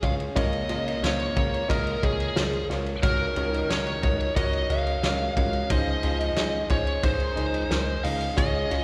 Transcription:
Already playing: F4 G#4 C#5
0.02 C#2 F4 G#4 C#5 F5, kick, ride
0.20 ride
0.35 C#2 A#2 C#3 A#3 F4 A#4 C#5 D#5, kick, ride
0.53 ride
0.69 C#2 F4 A#4 D#5, ride
0.88 ride
1.03 C#2 F4 A#4 C5 C#5, snare, ride
1.20 ride
1.36 C#2 F4 A#4 C#5, kick, ride
1.54 ride
1.69 C#2 F4 A#4 D#5, kick, ride
1.87 ride
2.03 C#2 F4 G#4 A#4 C#5, kick, ride
2.20 ride
2.36 C#2 F4 A#4 C5, snare, ride
2.53 ride
2.69 C#2 F4 A#4 C#5, snare, ride
2.86 ride
3.02 C#2 C#3 D#3 D#4 F#4 A#4 C#5, kick, ride
3.36 C#2 F#4 A#4 C#5, ride
3.54 ride
3.69 C#2 F#4 A#4 C#5, snare, ride
3.87 ride
4.02 C#2 F#4 A#4 C#5, kick, ride
4.21 ride
4.36 C#2 F#4 A#4 C#5 D#5, kick, ride
4.53 ride
4.69 C#2 F#4 A#4 D#5 F5, ride
4.87 ride
5.03 C#2 C#3 C#4 F#4 A#4 D#5, snare, ride
5.37 C#2 F#4 A#4 C#5 F5, kick, ride
5.53 ride
5.70 C#2 C#3 F3 D#4 F4 G#4 C5 D#5, kick, ride
6.03 C#2 D#4 G#4 C5, ride
6.21 ride
6.36 C#2 D#4 G#4 C5, snare, ride
6.69 C#2 D#4 G#4 C5 C#5, kick, ride
6.87 ride
7.03 C#2 D#3 D#4 G#4 C5, kick, ride
7.20 ride
7.36 C#2 D#4 G#4 D#5, ride
7.54 ride
7.70 C#2 D#4 G#4 A#4, snare, ride
8.03 C#2 D#4 G#4 D#5 F5, open hi-hat, ride
8.21 ride
8.36 C#2 C#3 G#3 F4 G#4 C#5 D#5, kick, hi-hat pedal, ride
8.71 C#2 F4 G#4 C#5, ride

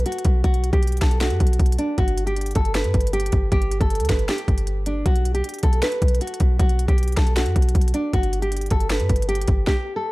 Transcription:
0.06 F#4, closed hi-hat
0.12 closed hi-hat
0.18 closed hi-hat
0.25 B1, kick, closed hi-hat
0.44 B1 F#4, kick, closed hi-hat
0.54 closed hi-hat
0.64 closed hi-hat
0.73 B1 G4, kick, closed hi-hat
0.83 closed hi-hat
0.87 closed hi-hat
0.92 closed hi-hat
0.97 closed hi-hat
1.01 B1 A4, finger snap, kick, snare, closed hi-hat
1.11 closed hi-hat
1.21 F#4, finger snap, snare, closed hi-hat
1.30 F#2, closed hi-hat
1.40 B1, kick, closed hi-hat
1.47 closed hi-hat
1.53 closed hi-hat
1.59 B1, kick, closed hi-hat
1.66 closed hi-hat
1.72 closed hi-hat
1.79 D4, closed hi-hat
1.98 G1 F#4, kick, closed hi-hat
2.08 closed hi-hat
2.18 closed hi-hat
2.27 G4, closed hi-hat
2.36 closed hi-hat
2.41 closed hi-hat
2.46 closed hi-hat
2.51 closed hi-hat
2.55 G1 A4, kick, closed hi-hat
2.65 closed hi-hat
2.74 B4, finger snap, snare, closed hi-hat
2.84 G2, closed hi-hat
2.94 G1, kick, closed hi-hat
3.01 closed hi-hat
3.07 closed hi-hat
3.13 G4, closed hi-hat
3.20 closed hi-hat
3.26 closed hi-hat
3.32 G1, kick, closed hi-hat
3.52 G1 G4, kick, closed hi-hat
3.62 closed hi-hat
3.71 closed hi-hat
3.81 G1 A4, kick, closed hi-hat
3.90 closed hi-hat
3.95 closed hi-hat
4.00 D2, closed hi-hat
4.05 closed hi-hat
4.09 G1 B4, finger snap, kick, snare, closed hi-hat
4.19 closed hi-hat
4.28 G4, finger snap, snare, closed hi-hat
4.38 closed hi-hat
4.48 G1, kick, closed hi-hat
4.58 closed hi-hat
4.67 closed hi-hat
4.86 D4, closed hi-hat
5.06 B1 F#4, kick, closed hi-hat
5.16 closed hi-hat
5.25 closed hi-hat
5.34 G4, closed hi-hat
5.44 closed hi-hat
5.49 closed hi-hat
5.54 closed hi-hat
5.59 closed hi-hat
5.63 B1 A4, kick, closed hi-hat
5.73 closed hi-hat
5.82 B4, finger snap, snare, closed hi-hat
5.92 closed hi-hat
6.02 B1, kick, closed hi-hat
6.08 closed hi-hat
6.15 closed hi-hat
6.21 F#4, closed hi-hat
6.27 closed hi-hat
6.34 closed hi-hat
6.40 B1, kick, closed hi-hat
6.59 B1 F#4, kick, closed hi-hat
6.69 closed hi-hat
6.79 closed hi-hat
6.88 B1 G4, kick, closed hi-hat
6.98 closed hi-hat
7.03 closed hi-hat
7.08 closed hi-hat
7.12 closed hi-hat
7.17 B1 A4, finger snap, kick, snare, closed hi-hat
7.27 closed hi-hat
7.36 F#4, finger snap, snare, closed hi-hat
7.46 F#2, closed hi-hat
7.56 B1, kick, closed hi-hat
7.62 closed hi-hat
7.69 closed hi-hat
7.75 B1, kick, closed hi-hat
7.81 closed hi-hat
7.88 closed hi-hat
7.94 D4, closed hi-hat
8.13 G1 F#4, kick, closed hi-hat
8.23 closed hi-hat
8.33 closed hi-hat
8.42 G4, closed hi-hat
8.52 closed hi-hat
8.57 closed hi-hat
8.61 closed hi-hat
8.66 closed hi-hat
8.71 G1 A4, kick, closed hi-hat
8.80 closed hi-hat
8.90 B4, finger snap, snare, closed hi-hat
9.00 G2, closed hi-hat
9.09 G1, kick, closed hi-hat
9.16 closed hi-hat
9.22 closed hi-hat
9.29 G4, closed hi-hat
9.35 closed hi-hat
9.41 closed hi-hat
9.48 G1, kick, closed hi-hat
9.67 G4, kick, snare
9.96 A4

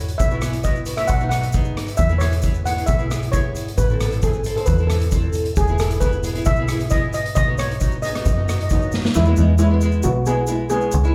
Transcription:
Already playing: E2 C#5
0.08 closed hi-hat
0.18 B1 E5, kick, closed hi-hat, shaker
0.31 B3 E4 F#4, shaker
0.42 B3 E4 G#4, cross-stick, closed hi-hat, shaker
0.53 closed hi-hat, shaker
0.64 B3 E4 F#4 D#5, kick, closed hi-hat, shaker
0.76 shaker
0.86 B3 E4 F#4, closed hi-hat, shaker
0.97 B3 E4 F#4 E5, cross-stick, closed hi-hat, shaker
1.07 B1 F#5, kick, closed hi-hat, shaker
1.20 B3 D#4 F#4, shaker
1.29 B3 D#4 F#4 F#5, cross-stick, closed hi-hat, shaker
1.42 closed hi-hat, shaker
1.53 B3 D#4 G#4, kick, closed hi-hat, shaker
1.64 shaker
1.77 cross-stick, closed hi-hat
1.86 closed hi-hat, shaker
1.97 E2 E5, kick, closed hi-hat, shaker
2.09 B3 E4 G#4, shaker
2.18 B3 E4 G#4 C#5, cross-stick, closed hi-hat, shaker
2.31 closed hi-hat, shaker
2.42 B3 E4 G#4, kick, closed hi-hat, shaker
2.54 shaker
2.66 B3 E4 G#4 F#5, closed hi-hat, shaker
2.77 B3 E4 G#4, closed hi-hat
2.86 B1 E5, kick, closed hi-hat, shaker
2.99 B3 E4 G#4, shaker
3.10 B3 E4 G#4, cross-stick, closed hi-hat, shaker
3.22 closed hi-hat, shaker
3.32 B3 E4 G#4 C#5, kick, closed hi-hat, shaker
3.55 closed hi-hat, shaker
3.68 closed hi-hat
3.78 A1 B4, kick, closed hi-hat, shaker
3.89 C4 E4 A4, shaker
4.00 C4 E4 A4, cross-stick, closed hi-hat, shaker
4.11 closed hi-hat, shaker
4.22 C4 E4 G#4 A4, kick, closed hi-hat, shaker
4.33 shaker
4.44 C4 E4 A4, closed hi-hat, shaker
4.57 C4 E4 A4 C5, closed hi-hat
4.66 E2 B4, kick, closed hi-hat, shaker
4.78 C4 E4 A4, shaker
4.87 A4, cross-stick, closed hi-hat, shaker
4.91 C4 E4 A4
5.00 closed hi-hat, shaker
5.11 C4 E4 A4, kick, closed hi-hat, shaker
5.33 closed hi-hat, shaker
5.45 closed hi-hat
5.56 E1 G#4, kick, closed hi-hat, shaker
5.68 B3 E4 G#4, shaker
5.78 B3 E4 G#4 A4, cross-stick, closed hi-hat, shaker
5.90 closed hi-hat, shaker
6.00 B3 E4 G#4 B4, kick, closed hi-hat, shaker
6.12 shaker
6.23 B3 E4 G#4, closed hi-hat, shaker
6.34 B3 E4 G#4, closed hi-hat
6.45 B1 E5, kick, closed hi-hat, shaker
6.56 B3 E4 G#4, shaker
6.68 B3 E4 G#4, cross-stick, closed hi-hat, shaker
6.80 closed hi-hat, shaker
6.90 B3 E4 G#4 D#5, kick, closed hi-hat, shaker
7.13 D#5, closed hi-hat, shaker
7.26 closed hi-hat
7.35 B1 D#5, kick, closed hi-hat, shaker
7.47 B3 D#4 F#4
7.58 B3 D#4 F#4 C#5, cross-stick, closed hi-hat, shaker
7.71 closed hi-hat
7.80 B3 D#4 F#4, kick, closed hi-hat, shaker
7.92 shaker
8.02 B3 D#4 G#4 D#5, closed hi-hat, shaker
8.10 D#5
8.14 B3 D#4 F#4 D#5, cross-stick, closed hi-hat, shaker
8.25 F#2 D#5, kick, closed hi-hat, shaker
8.33 B3 D#4 D#5
8.37 F#4 D#5
8.47 B3 D#4 F#4 D#5, cross-stick, closed hi-hat, shaker
8.55 D#5
8.61 D#5, closed hi-hat
8.70 F#3 B3 D#4 F#4 D#5, kick, closed hi-hat, shaker
8.80 D#5, shaker
8.92 snare, shaker
9.04 snare, shaker
9.14 E2 G#3 E4, shaker
9.25 G#3 B3 E4, shaker
9.36 E2 G#3 B3 D#4, shaker
9.58 G#3 B3 C#4 E4, shaker
9.70 G#3 B3 E4
9.81 G#3 B3 E4, shaker
9.92 shaker
10.03 B1 B3 F#4, shaker
10.26 G#3 B3 E4 G#4, shaker
10.47 G#3 B3 E4, shaker
10.70 G#3 B3 C#4 G#4, shaker
10.81 shaker
10.92 C#2, shaker
11.03 G#3 C#4 E4, shaker

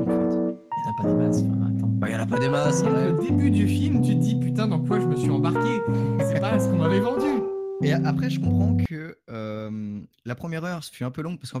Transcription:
0.06 F#3 B3 E4 A4 D5
0.72 A#5
1.03 F3 A#3 D#4 G#4 C#5 D#5
1.36 A2 G3 C4
2.33 B4
2.53 C5
2.64 D3 F3 C4 B4
2.86 A4
3.19 F4
3.29 G2 F3 B3 D4
3.94 C3 E3 B3
4.91 F#4
5.23 B2 A3 D4
5.55 A#4
5.87 A#2 G#3 C#4
6.20 C#5
6.51 A2 G3 C4 C5
6.85 B4
7.17 G4
7.80 D3 F3 C4
8.45 G2 F3 B3

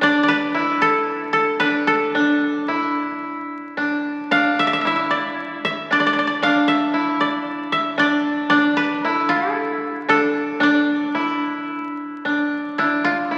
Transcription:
Already playing: E4
0.01 D4 D5
0.23 D5
0.28 B4
0.54 E4
0.82 A4
1.33 A4
1.60 D4 B4
1.87 A4
2.15 D4
2.68 E4
3.77 D4
4.31 D4 F5
4.59 E5
4.67 E5
4.73 E5
4.81 E4 E5
4.87 E5
4.96 E5
5.11 D5
5.65 E5
5.91 D4 D5
6.00 D5
6.07 D5
6.13 D5
6.19 D5
6.27 D5
6.42 D4 F5
6.68 E5
6.94 E4
7.21 D5
7.72 E5
7.98 D4 D5
8.50 D4 D5
8.77 B4
9.04 E4 A4
9.29 F4
9.53 A4
10.09 D4 A4
10.60 D4 D5
11.15 E4
11.41 C#5
11.55 C5
11.68 B4
12.25 D4
12.78 D4 E4
13.04 F4
13.31 E4

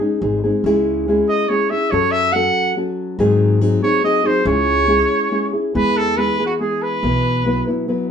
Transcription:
0.00 G#3 C#4 D#4 G#4
0.21 G#1 G#3 C4 D#4 G#4
0.44 G#3 C4 D#4 G#4
0.64 C#2 C#3 G#3 C#4 E4 G#4
1.08 G#3 C#4 E4 G#4
1.29 D#5
1.49 G#3 C#4 E4 G#4 C#5
1.70 C#4 E4 G#4 E5
1.91 F#2 F#3 C#4 F#4 A4 C#5
2.11 E5
2.32 F#3 C#4 F#4 A4 F#5
2.76 F#3 C#4 F#4 A4
3.19 G#2 D#3 F#3 C4 D#4 G#4
3.61 F#3 C4 D#4 G#4
3.83 F#3 C4 D#4 G#4 C#5
4.03 F#3 C4 D#4 G#4 D#5
4.24 F#3 C4 D#4 G#4 C5
4.45 C#2 C#3 G#3 C#4 E4 G#4 C#5
4.87 G#3 C#4 E4 G#4
5.31 G#3 C#4 E4 G#4
5.53 C#4 E4 G#4
5.74 E2 E3 G#3 B3 E4 G#4 B4
5.97 A4
6.17 G#3 B3 E4 G#4 B4
6.39 B3 E4 G#4
6.46 F#4
6.59 G#3 B3 E4 G#4
6.82 B4
7.03 B1 B2 E3 F#3 B3 E4 B4
7.45 F#3 B3 E4 B4
7.67 F#3 B3 E4 B4
7.88 F#3 B3 E4 B4

